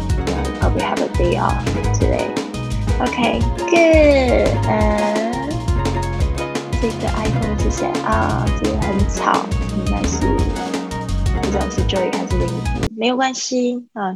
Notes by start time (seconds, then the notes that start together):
Already playing: F#3 G#3 A#3 C#4 D#4 G#4 A#4 F#5
0.01 closed hi-hat
0.09 C#2 F#4, kick, closed hi-hat
0.18 F#3 C#4 G#4 A#4 F#5
0.27 snare, closed hi-hat
0.35 G#3 D#4 A#4 B4 F#5
0.44 F#3 B3 D#5, closed hi-hat
0.54 snare
0.61 G#1 G#3 D#4 A#4 B4 F#5, kick, closed hi-hat
0.76 G#3 D#4 F#5 A#5, closed hi-hat
0.81 B4 F#5
0.96 snare, closed hi-hat
1.14 B1 B4, kick, snare, closed hi-hat
1.24 snare
1.32 closed hi-hat, open hi-hat
1.49 G#5, kick, closed hi-hat
1.59 snare
1.66 F#1, snare, closed hi-hat
1.74 G#3 D#4 A#4 B4 G#5
1.83 G#1 G#3 D#4 A#4 B4 F#5, closed hi-hat
2.00 G#1 G#3 D#4 A#4 B4 F#5, kick, closed hi-hat
2.11 snare
2.16 G#3 D#4 F#4 A#5, closed hi-hat
2.21 B4 G#5
2.36 snare, closed hi-hat
2.54 B1 D#5, closed hi-hat
2.63 closed hi-hat
2.70 G#1, closed hi-hat
2.81 closed hi-hat
2.87 D#2 G#3 D#4 A#4 B4 F#5, kick, snare, closed hi-hat
3.06 B5, snare, closed hi-hat
3.22 G#3 D#4 A#4 B4 G#5, closed hi-hat
3.32 D#2, snare
3.40 A#1 G#3 A#3 C#4 F4 G#4 C#5 A#5, kick, closed hi-hat
3.55 A#3 F4 G#4, closed hi-hat
3.60 C#5 A#5
3.76 snare, closed hi-hat
3.93 C#2 C#5, kick, snare, closed hi-hat
4.03 snare
4.11 closed hi-hat, open hi-hat
4.28 F5, kick, closed hi-hat
4.38 snare
4.45 G#1, snare, closed hi-hat
4.53 A#3 F4 G#4 C#5 A#5
4.62 A#1 A#3 F4 G#4 A#4 C#5 A#5, closed hi-hat
4.79 A#1 A#3 F4 G#4 C#5 A#5, kick, closed hi-hat
4.90 snare
4.95 A#3 F4 G#4 G#5, snare, closed hi-hat
5.00 C#5 A#5, snare, closed hi-hat
5.07 snare, closed hi-hat
5.15 snare, closed hi-hat
5.33 C#2 A#4, closed hi-hat
5.42 closed hi-hat
5.51 A#1, closed hi-hat
5.60 closed hi-hat
5.68 F1 F4, kick, closed hi-hat
5.76 A#3 F4 G#4 C#5 A#5
5.85 snare, closed hi-hat
5.93 A#3 F4 G#4 C#5 A#5
6.02 C#5, closed hi-hat
6.12 snare
6.19 C#2 C#3 B3 C#4 D#4 F4 B4 D#5, kick, closed hi-hat
6.35 C#3 C#4 F4 D#5, closed hi-hat
6.39 B4 D#5
6.55 snare, closed hi-hat
6.73 F2 B4, kick, snare, closed hi-hat
6.82 snare, closed hi-hat
6.90 snare, closed hi-hat
6.99 snare, closed hi-hat
7.07 F5, kick, snare, closed hi-hat
7.16 snare, closed hi-hat
7.25 B1, snare, closed hi-hat
7.33 C#3 C#4 F4 B4 F5
7.41 C#2 C#3 C#4 F4 B4 D#5, closed hi-hat
7.58 C#2 C#3 C#4 F4 B4 D#5, kick, closed hi-hat
7.69 snare
7.74 C#3 C#4 F4, closed hi-hat
7.79 B4 F5
7.94 snare, closed hi-hat
8.12 F2 C#5, closed hi-hat
8.22 snare, closed hi-hat
8.29 B1, closed hi-hat
8.38 closed hi-hat
8.46 C#2 C#3 C#4 F4 B4 D#5, kick, closed hi-hat
8.64 snare, closed hi-hat
8.74 kick
8.81 F2 C#3 C#4 F4 B4 F5, snare, closed hi-hat
8.91 snare
8.98 F#1 F#3 C#4 G#4 A#4 D#5, kick, closed hi-hat
9.14 F#3 C#4 F#4 G#4, closed hi-hat
9.19 A#4 D#5
9.34 snare, closed hi-hat
9.51 A#1 C#5, kick, snare, closed hi-hat
9.61 snare
9.69 closed hi-hat, open hi-hat
9.86 D#5, kick, closed hi-hat
9.96 snare
10.04 D#2, snare, closed hi-hat
10.12 F#3 C#4 G#4 A#4 F#5
10.20 F#1 F#3 C#4 G#4 A#4 D#5, closed hi-hat
10.37 F#1 F#3 C#4 G#4 A#4 D#5, kick, closed hi-hat
10.48 snare
10.53 F#3 C#4 G#4 F#5, snare, closed hi-hat
10.58 A#4 F#5, snare, closed hi-hat
10.65 snare, closed hi-hat
10.74 snare, closed hi-hat
10.91 A#1 A#4, closed hi-hat
11.01 closed hi-hat
11.09 F#1, closed hi-hat
11.18 closed hi-hat
11.26 C#2 F#4, kick, closed hi-hat
11.34 F#3 C#4 G#4 A#4 F#5
11.43 snare, closed hi-hat
11.51 G#3 D#4 A#4 B4 F#5
11.60 F#3 B3 D#5, closed hi-hat
11.70 snare
11.77 G#1 G#3 D#4 A#4 B4 F#5, kick, closed hi-hat
11.93 G#3 D#4 F#5 A#5, closed hi-hat
11.98 B4 F#5
12.13 snare, closed hi-hat
12.30 B1 B4, kick, snare, closed hi-hat
12.40 snare
12.48 closed hi-hat, open hi-hat
12.65 G#5, kick, closed hi-hat
12.74 snare
12.83 F#1, snare, closed hi-hat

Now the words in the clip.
Yeah, you probably have a day off today. Okay, good. 嗯，这个 iPhone 是谁啊？这个很吵，应该是 不知道是 Joy 还是林子，没有关系啊。